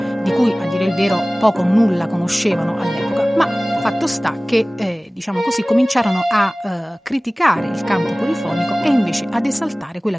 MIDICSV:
0, 0, Header, 1, 3, 480
1, 0, Start_track
1, 0, Key_signature, -5, "minor"
1, 0, Tempo, 631579
1, 1898, Time_signature, 4, 2, 24, 8
1, 7472, End_track
2, 0, Start_track
2, 0, Title_t, "Violin section"
2, 0, Program_c, 0, 48
2, 211, Note_on_c, 0, 70, 81
2, 430, Note_off_c, 0, 70, 0
2, 456, Note_on_c, 0, 73, 84
2, 673, Note_off_c, 0, 73, 0
2, 691, Note_on_c, 0, 77, 96
2, 1046, Note_off_c, 0, 77, 0
2, 2136, Note_on_c, 0, 70, 91
2, 2353, Note_off_c, 0, 70, 0
2, 2372, Note_on_c, 0, 73, 83
2, 2590, Note_off_c, 0, 73, 0
2, 2624, Note_on_c, 0, 77, 86
2, 2972, Note_off_c, 0, 77, 0
2, 4054, Note_on_c, 0, 70, 89
2, 4272, Note_off_c, 0, 70, 0
2, 4305, Note_on_c, 0, 73, 80
2, 4518, Note_off_c, 0, 73, 0
2, 4547, Note_on_c, 0, 77, 85
2, 4894, Note_off_c, 0, 77, 0
2, 5964, Note_on_c, 0, 70, 80
2, 6186, Note_off_c, 0, 70, 0
2, 6215, Note_on_c, 0, 73, 77
2, 6432, Note_off_c, 0, 73, 0
2, 6465, Note_on_c, 0, 77, 79
2, 6813, Note_off_c, 0, 77, 0
2, 7472, End_track
3, 0, Start_track
3, 0, Title_t, "Grand piano"
3, 0, Program_c, 1, 0
3, 0, Note_on_c, 1, 46, 89
3, 0, Note_on_c, 1, 56, 87
3, 0, Note_on_c, 1, 61, 86
3, 0, Note_on_c, 1, 72, 102
3, 195, Note_off_c, 1, 46, 0
3, 197, Note_off_c, 1, 56, 0
3, 199, Note_off_c, 1, 61, 0
3, 200, Note_off_c, 1, 72, 0
3, 207, Note_on_c, 1, 46, 93
3, 211, Note_on_c, 1, 56, 90
3, 215, Note_on_c, 1, 61, 90
3, 218, Note_on_c, 1, 73, 111
3, 773, Note_off_c, 1, 46, 0
3, 775, Note_off_c, 1, 56, 0
3, 777, Note_off_c, 1, 61, 0
3, 778, Note_off_c, 1, 73, 0
3, 826, Note_on_c, 1, 46, 94
3, 828, Note_on_c, 1, 56, 84
3, 832, Note_on_c, 1, 61, 88
3, 836, Note_on_c, 1, 72, 100
3, 1047, Note_off_c, 1, 46, 0
3, 1048, Note_off_c, 1, 56, 0
3, 1050, Note_off_c, 1, 61, 0
3, 1052, Note_off_c, 1, 72, 0
3, 1173, Note_on_c, 1, 46, 100
3, 1177, Note_on_c, 1, 56, 82
3, 1180, Note_on_c, 1, 61, 84
3, 1183, Note_on_c, 1, 72, 111
3, 1845, Note_off_c, 1, 46, 0
3, 1846, Note_off_c, 1, 56, 0
3, 1848, Note_off_c, 1, 61, 0
3, 1850, Note_off_c, 1, 72, 0
3, 1901, Note_on_c, 1, 46, 101
3, 1904, Note_on_c, 1, 56, 87
3, 1908, Note_on_c, 1, 61, 75
3, 1911, Note_on_c, 1, 72, 104
3, 2241, Note_off_c, 1, 46, 0
3, 2243, Note_off_c, 1, 56, 0
3, 2245, Note_off_c, 1, 61, 0
3, 2246, Note_off_c, 1, 72, 0
3, 2272, Note_on_c, 1, 46, 93
3, 2275, Note_on_c, 1, 56, 91
3, 2278, Note_on_c, 1, 61, 92
3, 2281, Note_on_c, 1, 72, 104
3, 2592, Note_off_c, 1, 46, 0
3, 2594, Note_off_c, 1, 56, 0
3, 2595, Note_off_c, 1, 61, 0
3, 2597, Note_off_c, 1, 72, 0
3, 2611, Note_on_c, 1, 46, 93
3, 2614, Note_on_c, 1, 56, 88
3, 2617, Note_on_c, 1, 61, 90
3, 2621, Note_on_c, 1, 72, 101
3, 2837, Note_off_c, 1, 46, 0
3, 2839, Note_off_c, 1, 56, 0
3, 2840, Note_off_c, 1, 61, 0
3, 2842, Note_off_c, 1, 72, 0
3, 2854, Note_on_c, 1, 46, 91
3, 2857, Note_on_c, 1, 56, 85
3, 2860, Note_on_c, 1, 61, 89
3, 2863, Note_on_c, 1, 72, 99
3, 3635, Note_off_c, 1, 46, 0
3, 3636, Note_off_c, 1, 56, 0
3, 3638, Note_off_c, 1, 61, 0
3, 3639, Note_off_c, 1, 72, 0
3, 5742, Note_on_c, 1, 46, 99
3, 5745, Note_on_c, 1, 56, 87
3, 5748, Note_on_c, 1, 61, 77
3, 5751, Note_on_c, 1, 72, 100
3, 6081, Note_off_c, 1, 46, 0
3, 6083, Note_off_c, 1, 56, 0
3, 6085, Note_off_c, 1, 61, 0
3, 6086, Note_off_c, 1, 72, 0
3, 6110, Note_on_c, 1, 46, 91
3, 6114, Note_on_c, 1, 56, 87
3, 6117, Note_on_c, 1, 61, 93
3, 6120, Note_on_c, 1, 72, 102
3, 6431, Note_off_c, 1, 46, 0
3, 6433, Note_off_c, 1, 56, 0
3, 6435, Note_off_c, 1, 61, 0
3, 6437, Note_off_c, 1, 72, 0
3, 6450, Note_on_c, 1, 46, 89
3, 6453, Note_on_c, 1, 56, 84
3, 6457, Note_on_c, 1, 61, 89
3, 6460, Note_on_c, 1, 72, 101
3, 6677, Note_off_c, 1, 46, 0
3, 6678, Note_off_c, 1, 56, 0
3, 6680, Note_off_c, 1, 61, 0
3, 6682, Note_off_c, 1, 72, 0
3, 6695, Note_on_c, 1, 46, 89
3, 6698, Note_on_c, 1, 56, 86
3, 6701, Note_on_c, 1, 61, 86
3, 6705, Note_on_c, 1, 72, 97
3, 7472, Note_off_c, 1, 46, 0
3, 7472, Note_off_c, 1, 56, 0
3, 7472, Note_off_c, 1, 61, 0
3, 7472, Note_off_c, 1, 72, 0
3, 7472, End_track
0, 0, End_of_file